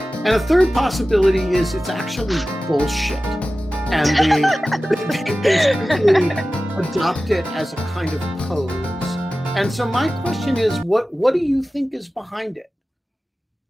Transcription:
Already playing: C3 C4 D#4 F4 A4
0.00 A4 C5 D#5
0.12 F3 A#3 D4 A4 C5 D#5, pandeiro
0.30 A#1 A#2 D4 A#4 D5 F5, pandeiro
0.47 pandeiro
0.60 D4 A#4 D5 F5, pandeiro
0.74 F3 A#3 D4 A#4 D5 F5, pandeiro
0.93 A#1 F3, pandeiro
1.09 pandeiro
1.22 D4 A#4 D5 F5, pandeiro
1.36 F3 C4 D#4 A#4 D5 F5, pandeiro
1.54 A1 A2 F4 A4 C5 D#5, pandeiro
1.71 A4 C5 D#5, pandeiro
1.84 F3 C4 D#4 F4 A4 C5 D#5, pandeiro
1.99 F4 A4 C5 D#5, pandeiro
2.17 A1 A2, pandeiro
2.33 A4 C5 D#5, pandeiro
2.46 F3 C4 D#4 F4 A4 C5 D#5, pandeiro
2.61 A4 C5 D#5, pandeiro
2.79 A#1 A#2 F3 G#3 D4 G#4 A#4 D5 F5, pandeiro
2.96 pandeiro
3.09 G#4 A#4 D5 F5, pandeiro
3.23 F3 G#3 D4 G#4 A#4 D5 F5, pandeiro
3.42 A#1 F2, pandeiro
3.58 pandeiro
3.71 G#4 A#4 D5 F5, pandeiro
3.86 A#3 D4 G4 A#4 D5 F5, pandeiro
4.04 D#2 D#3 D4 G4 D5 D#5, pandeiro
4.20 G4 D5 D#5, pandeiro
4.34 A#3 D4 G4 D5 D#5, pandeiro
4.48 D4 G4 D5 D#5, pandeiro
4.67 A#2 D#3, pandeiro
4.82 G4 D5 D#5, pandeiro
4.95 A#3 D4 G4 D5 D#5, pandeiro
5.10 F3 B3 D4 G4 D5 D#5, pandeiro
5.27 G2 D4 G4 B4 F5, pandeiro
5.45 pandeiro
5.58 F3 B3 D4 G4 B4 F5, pandeiro
5.72 F3 B3 D4 G4 B4 F5, pandeiro
5.90 G2 D3, pandeiro
6.08 pandeiro
6.20 D4 G4 B4 F5, pandeiro
6.35 E3 A#3 C4 G4 B4 F5, pandeiro
6.52 G2 E4 A#4 C5 E5, pandeiro
6.69 A#4 C5 E5, pandeiro
6.82 E3 A#3 C4 E4 A#4 C5 E5, pandeiro
6.96 E4 A#4 C5 E5, pandeiro
7.15 E2 G2, pandeiro
7.30 A#4 C5 E5, pandeiro
7.44 E3 A#3 C4 E4 A#4 C5 E5, pandeiro
7.59 A#4 C5 E5, pandeiro
7.76 F2 F3 A3 C4 F4 A4 C5 F5, pandeiro
7.94 pandeiro
8.06 F4 A4 C5 F5, pandeiro
8.20 F3 A3 C4 F4 A4 C5 F5, pandeiro
8.39 F2 C3, pandeiro
8.56 pandeiro
8.68 F4 A4 C5 F5, pandeiro
8.83 F3 A3 C4 A4 C5 F5, pandeiro
9.01 F2 F3 F4 A4 C5 F5, pandeiro
9.17 A4 C5 F5, pandeiro
9.30 C3 F3 A3 C4 F4 A4 C5 F5, pandeiro
9.45 F4 A4 C5 F5, pandeiro
9.63 A2 C3, pandeiro
9.79 A4 C5 F5, pandeiro
9.93 G2 F3 A3 C4 F4 A4 C5 F5, pandeiro
10.07 A4 C5 F5, pandeiro
10.25 G2 F3 A#3 D4 G4 A#4 D5 F5, pandeiro
10.41 A#4 D5 F5, pandeiro
10.55 muted cavaquinho stroke, pandeiro
10.69 G2 F3 A#3 D4 A#4 D5 F5, pandeiro

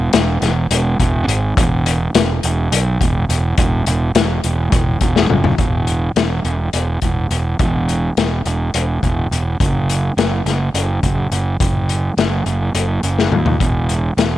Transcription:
0.13 E1, snare, closed hi-hat
0.42 E1, snare, closed hi-hat
0.70 E1, closed hi-hat
0.99 E1, kick, closed hi-hat
1.27 G#1, closed hi-hat
1.57 E1, kick, closed hi-hat
1.86 closed hi-hat
2.15 E1, snare, closed hi-hat
2.43 E1, closed hi-hat
2.72 B1, closed hi-hat
3.01 E1, kick, closed hi-hat
3.29 E1, closed hi-hat
3.58 E1, kick, closed hi-hat
3.87 E1, closed hi-hat
4.15 E1, snare, closed hi-hat
4.44 E1, closed hi-hat
4.72 E1, kick, closed hi-hat
5.01 E1, kick, closed hi-hat
5.16 snare
5.30 F#1, mid tom
5.44 floor tom
5.58 E1, kick, closed hi-hat
5.87 closed hi-hat
6.16 E1, snare, closed hi-hat
6.44 E1, closed hi-hat
6.73 E1, closed hi-hat
7.02 E1, kick, closed hi-hat
7.30 E1, closed hi-hat
7.59 E1, kick, closed hi-hat
7.89 closed hi-hat
8.17 E1, snare, closed hi-hat
8.45 E1, closed hi-hat
8.74 E1, closed hi-hat
9.02 E1, kick, closed hi-hat
9.31 E1, closed hi-hat
9.60 F#1, kick, closed hi-hat
9.89 closed hi-hat
10.17 F#1, snare, closed hi-hat
10.45 F#1, snare, closed hi-hat
10.74 F#1, closed hi-hat
11.03 F#1, kick, closed hi-hat
11.31 F#1, closed hi-hat
11.60 F#1, kick, closed hi-hat
11.89 closed hi-hat
12.17 F#1, snare, closed hi-hat
12.46 F#1, closed hi-hat
12.74 F#1, closed hi-hat
13.03 F#1, closed hi-hat
13.19 snare
13.31 D#2, mid tom
13.46 floor tom
13.60 E1, kick, closed hi-hat
13.89 closed hi-hat
14.17 E1, snare, closed hi-hat

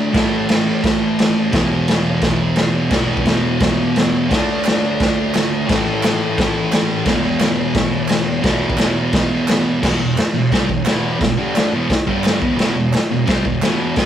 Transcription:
Already playing: D3 A3 D4
0.13 A2 E3 A3, kick, snare, crash
0.49 snare, crash
0.84 kick, snare, crash
1.19 snare, crash
1.51 E2 B2 E3, kick, snare, crash
1.88 snare, crash
2.22 kick, snare, crash
2.56 snare, crash
2.90 E2 B2 E3, kick, snare, crash
3.17 kick
3.26 snare, crash
3.60 kick, snare, crash
3.96 snare, crash
4.30 D3 A3 D4, kick, snare, crash
4.64 snare, clap, crash
5.00 kick, snare, crash
5.34 snare, clap, crash
5.67 A2 E3 A3, kick, snare, crash
6.03 snare, clap, crash
6.38 kick, snare, crash
6.72 snare, clap, crash
7.05 E2 B2 E3, kick, snare, crash
7.39 snare, clap, crash
7.75 kick, snare, crash
8.08 snare, clap, crash
8.42 E2 B2 E3, kick, snare, crash
8.70 kick
8.77 snare, clap, crash
9.13 kick, snare, crash
9.48 snare, clap, crash
9.81 E2 B2 E3, kick, snare, crash
9.99 E2 B2
10.17 snare, clap, crash
10.34 E2 B2
10.52 C3 G3 C4, kick, snare, crash
10.69 E2 B2, kick
10.85 E2 B2 E3, snare, clap, crash
11.19 E2 B2, kick, snare, crash
11.37 G2 D3 G3
11.55 D3 A3 D4, snare, clap, crash
11.73 E2 B2 E3
11.90 muted distorted electric guitar stroke, kick, snare, crash
12.07 G2 D3 G3, kick
12.23 snare, clap, crash
12.41 E2 B2 E3, kick
12.57 E2 B2 E3, snare, crash
12.76 E2 B2
12.93 snare, clap, crash
13.11 E2 B2
13.26 C3 G3 C4, kick, snare, crash
13.45 E2 B2, kick
13.62 E2 B2 E3, snare, clap, crash
13.96 B2 F#3 B3, kick, snare, crash

